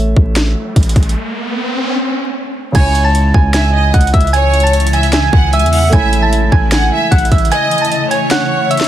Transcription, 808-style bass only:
Already playing: A1
0.17 A1
0.76 A1
0.96 A1
2.75 C#2
3.34 C#2
3.94 C#2
4.14 C#2
5.33 C#2
5.63 E2
5.93 A1
6.52 A1
7.12 A1
7.32 A1

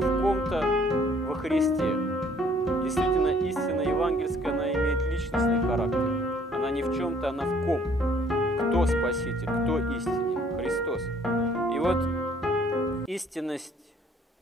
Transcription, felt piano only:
0.02 C4
0.62 G#4
0.91 C4
1.50 D#4
1.79 C4
2.39 F#4
2.67 C4
2.97 F#4
3.56 C#4
3.86 F#4
4.45 C#4
4.75 A#4
5.34 A#3
5.63 F#4
5.92 C4
6.52 G#4
6.82 C4
7.40 G#4
8.00 C4
8.30 G#4
8.59 A#3
8.89 A#4
9.47 A#3
10.06 F#4
10.36 C#4
10.65 A#4
11.25 A#3
11.55 F4
11.84 C4
12.43 G#4
12.72 C4

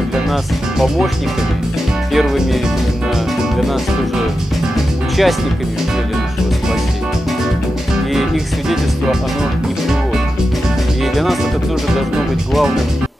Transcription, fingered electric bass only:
0.13 A1
0.26 G1
0.76 D2
1.12 A1
1.38 A1
1.63 A1
1.87 B1
2.14 B1
2.38 B1
2.63 B1
2.76 B1
3.27 B2
3.52 B1
3.88 A1
4.13 A1
4.26 G1
4.76 D2
5.13 A1
5.38 A1
5.63 A1
5.88 B1
6.13 B1
6.37 B1
6.62 B1
6.76 B1
7.14 muted fingered electric bass stroke
7.26 B2
7.51 B1
7.88 A1
8.13 A1
8.26 G1
8.77 D2
9.14 A1
9.39 A1
9.64 F#2
9.89 B1
10.14 B1
10.39 B1
10.64 B1
10.78 B1
11.29 B2
11.52 B1
11.88 A1
12.14 A1
12.27 G1
12.77 D2

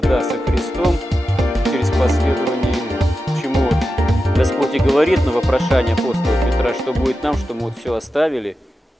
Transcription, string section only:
0.03 F4 D5 F5 G5
1.93 A#5
4.35 D#4 C5 F5 A#5
6.25 F4 D5 G5

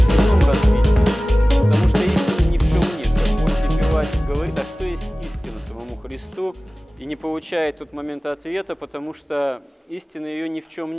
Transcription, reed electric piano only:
0.19 G#3
0.31 F#3
0.41 C#4
0.63 G#3
0.84 G#3
0.96 G#3
1.50 C#4
1.62 G#3
1.94 G#3
2.06 F#3
2.16 C#4
2.38 D#3
2.60 D#3
2.71 D#3
3.25 G#3
3.37 D#3
3.69 D#3
3.80 C#3
3.91 G#3
4.13 D#3
4.35 D#3
4.46 D#3
5.01 G#3
5.12 D#3
5.45 D#3
5.56 C#3
5.67 G#3
5.89 G#3
6.10 G#3
6.22 G#3
6.76 C#4
6.88 G#3
7.20 G#3
7.32 F#3
7.42 C#4
7.64 G#3
7.86 G#3
7.97 G#3
8.52 C#4
8.62 G#3
8.95 G#3
9.06 F#3
9.17 C#4

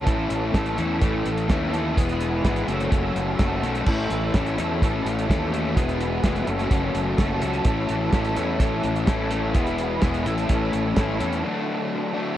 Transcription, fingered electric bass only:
0.07 A1
0.31 A1
0.54 A1
0.79 E2
1.02 A1
1.26 A1
1.50 D#2
1.97 E1
2.45 G#1
2.68 F#1
2.92 F#1
3.16 F#1
3.39 F#1
3.63 B1
3.87 A1
4.11 A1
4.34 A1
4.59 E2
4.82 A1
5.05 A1
5.30 D#2
5.77 E1
6.24 F1
6.47 F#1
6.71 F#1
6.95 F#1
7.19 F#1
7.42 C#2
7.65 A1
7.90 A1
8.13 A1
8.37 E2
8.60 A1
8.84 A1
9.08 A1
9.55 E1
10.02 E1
10.26 A1
10.50 A1
10.74 A1
10.97 A1
11.20 E2

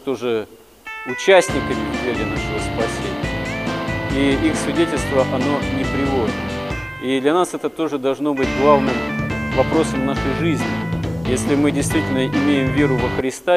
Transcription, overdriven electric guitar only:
1.49 D3 A3 D4 F4
1.70 A3 D4 F4
1.92 D3 A3 D4 F4
2.14 A3 D4 F4
2.36 D3 A3 D4 F4
2.57 D3 A3 D4 F4
2.79 D3 A3 D4 F4
3.00 A3 D4 F4
3.22 A2 E3 A3 C4 E4
3.44 A3 C4 E4
3.66 A2 E3 A3 C4 E4
3.88 A3 C4 E4
4.09 E3 A3 C4 E4
4.31 A2 E3 A3 C4 E4
4.53 E3 A3 C4 E4
4.75 A3 C4 E4
4.96 G2 D3 G3 B3 D4
5.18 G3 B3 D4
5.40 G2 D3 G3 B3 D4
5.61 G3 B3 D4
5.83 D3 G3 B3 D4
6.05 G2 D3 G3 B3 D4
6.26 D3 G3 B3 D4
6.48 G3 B3 D4
8.43 D3 A3 D4
8.65 D3 A3
8.87 D3 A3 D4
9.09 D3 A3
9.31 D3 A3
9.52 D3 A3 D4
9.74 D3 A3
9.95 D3 A3
10.17 A2 E3 A3
10.38 A2 E3
10.59 A2 E3 A3
10.81 A2 E3
11.03 A2 E3
11.25 A2 E3 A3
11.47 A2 E3
11.69 A2 E3
11.90 G2 D3 G3
12.12 G2 D3
12.33 G2 D3 G3
12.55 G2 D3
12.77 G2 D3
12.99 G2 D3 G3

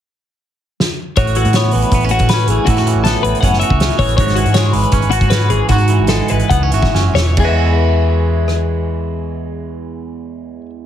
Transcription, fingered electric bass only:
1.17 A1
1.45 A2
1.74 A1
1.92 A1
2.20 A2
2.48 A1
2.67 A2
2.95 A1
3.24 A1
3.43 F#1
3.70 C#2
3.99 A1
4.18 G#1
4.45 G#2
4.73 G#1
4.92 G#1
5.22 G#2
5.49 G#1
5.69 G#2
5.99 G#1
6.31 G#1
6.51 C#2
6.72 G#1
6.93 F#1
7.13 E1
7.37 E2

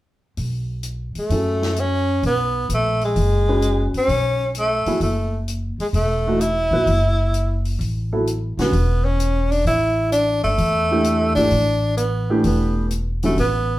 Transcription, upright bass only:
0.37 B1
1.15 muted upright bass stroke
1.30 F#2
2.23 B1
2.69 A#1
3.16 F#1
3.93 muted upright bass stroke
4.08 B1
4.85 muted upright bass stroke
5.00 F#1
5.78 muted upright bass stroke
5.93 E1
6.71 A#1
6.86 F#1
7.79 A1
8.57 A#1
8.72 E1
9.65 A1
10.44 G1
10.58 E2
11.36 G#1
11.51 A1
12.44 E1
13.37 A1

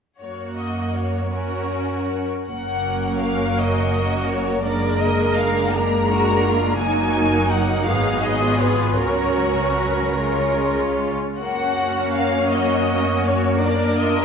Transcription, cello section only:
0.22 F#2
3.58 F#4
4.65 A#4
5.77 D4
6.12 F#4
6.47 F4
6.81 D#4
7.87 G#4
9.02 A#4
11.38 F#4
12.52 F#4
13.61 A#4

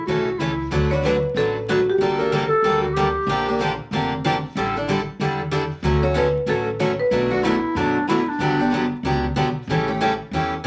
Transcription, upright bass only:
0.07 B1
0.39 C#2
0.71 D2
1.34 A1
1.98 G1
2.62 D2
3.27 A#1
3.91 F1
4.55 A1
5.20 E2
5.83 D2
6.46 A1
7.11 B1
7.75 F#2
8.39 G1
9.03 C#2
9.36 B1
9.67 A1
10.31 E2

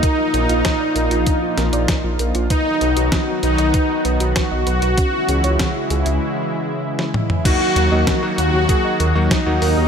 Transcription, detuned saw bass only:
0.34 A#1
0.50 A#1
0.96 A#1
1.11 A#1
1.58 A#1
1.73 A#1
2.04 A#1
2.19 A#1
2.35 A#1
2.81 B1
2.97 B1
3.43 B1
3.59 B1
4.05 B1
4.20 B1
4.51 B1
4.67 B1
4.82 B1
5.29 C#2
5.44 C#2
5.90 C#2
6.06 C#2
7.76 D#2
7.92 D#2
8.38 D#2
8.54 D#2
9.00 D#2
9.15 D#2
9.46 D#2
9.62 D#2
9.78 D#2

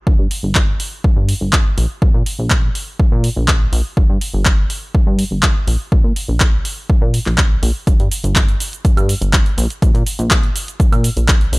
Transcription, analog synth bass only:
0.07 G1
0.19 G2
0.43 G1
1.16 G2
1.41 G1
1.78 A#1
2.02 A#1
2.14 A#2
2.39 A#1
3.12 A#2
3.36 A#1
3.72 A#1
3.97 G1
4.10 G2
4.34 G1
5.07 G2
5.31 G1
5.67 A#1
5.92 A#1
6.04 A#2
6.28 A#1
7.02 A#2
7.26 A#1
7.63 A#1
7.87 G1
8.00 G2
8.24 G1
8.85 G2
8.97 G2
9.21 G1
9.58 A#1
9.82 A#1
9.95 A#2
10.19 A#1
10.92 A#2
11.17 A#1
11.53 A#1

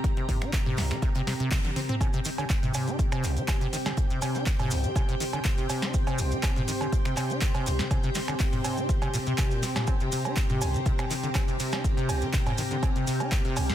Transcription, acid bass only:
0.17 C3
0.29 C3
0.42 D#4
0.66 C3
0.78 C2
0.91 F3
1.02 C3
1.15 C3
1.27 C3
1.40 C3
1.52 C3
1.65 D3
1.76 C4
1.89 C4
2.01 C3
2.14 C3
2.25 D#3
2.38 D3
2.63 C3
2.75 C3
2.87 D#4
3.12 C3
3.24 C2
3.36 F3
3.48 C3
3.61 C3
3.73 D#3
3.86 D3
4.10 C3
4.22 C3
4.35 D#4
4.60 C3
4.71 C2
4.84 F3
4.96 C3
5.09 C3
5.20 D#3
5.33 D3
5.58 C3
5.70 C3
5.83 D#4
6.07 C3
6.19 C2
6.32 F3
6.44 C3
6.56 C3
6.68 D#3
6.81 D3
7.05 C3
7.17 C3
7.30 D#4
7.55 C3
7.66 C2
7.79 F3
7.91 C3
8.04 C3
8.16 D#3
8.28 D3
8.53 C3
8.65 C3
8.78 D#4
9.02 C3
9.14 A#2
9.27 C3
9.38 C3
9.51 A#2
9.63 C3
9.76 A#2
9.88 C4
10.01 C3
10.12 C3
10.25 D#4
10.50 C3
10.62 C2
10.74 F3
10.86 C3
10.99 C3
11.10 D#3
11.23 D3
11.35 C4
11.48 C3
11.60 C3
11.73 D#4
11.97 C3
12.09 C2
12.22 F3
12.34 C3
12.46 C3
12.58 D#3
12.71 D3
12.83 C4
12.96 C3
13.07 C3
13.20 D#4
13.45 C3
13.57 C2
13.70 F3

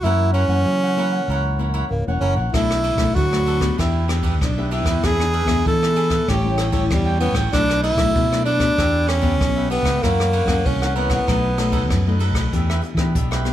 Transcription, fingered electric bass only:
0.03 F#2
0.48 F#2
0.65 F#3
1.28 C#2
1.91 C#1
2.08 E1
2.21 F#1
2.35 A#1
2.54 B1
2.96 B1
3.16 D2
3.79 E2
4.42 B1
4.83 E2
5.04 E2
5.45 E2
5.66 E3
6.28 A1
6.91 E2
7.32 A1
7.53 B1
7.95 B1
8.16 B2
8.78 E2
9.41 B1
9.83 C#2
10.03 F#2
10.45 F#2
10.66 C2
11.28 B1
11.90 F#2
12.32 B1
12.53 E2
12.95 E3
13.15 B1

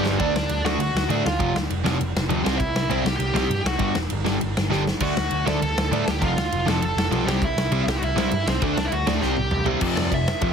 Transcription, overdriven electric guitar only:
Already playing: G2 D3 G3
0.19 D3 A3 D4
0.65 D3 A3 D4
1.09 D3 A3 D4
1.39 F2 C3 F3
1.85 F2 C3 F3
2.29 F2 C3 F3
2.44 C3 G3 C4
2.90 C3 G3 C4
3.34 C3 G3 C4
3.79 G2 D3 G3
4.25 G2 D3 G3
4.70 G2 D3 G3
5.01 D3 A3 D4
5.46 D3 A3 D4
5.92 D3 A3 D4
6.22 F2 C3 F3
6.66 F2 C3 F3
7.12 F2 C3 F3
7.27 C3 G3 C4
7.72 C3 G3 C4
8.16 C3 G3 C4
8.62 D3 A3 D4
9.07 D3 A3 D4
9.22 C3 G3 C4
9.66 C3 G3 C4
9.81 F2 C3 F3
10.12 F2 C3
10.41 F2 C3 F3

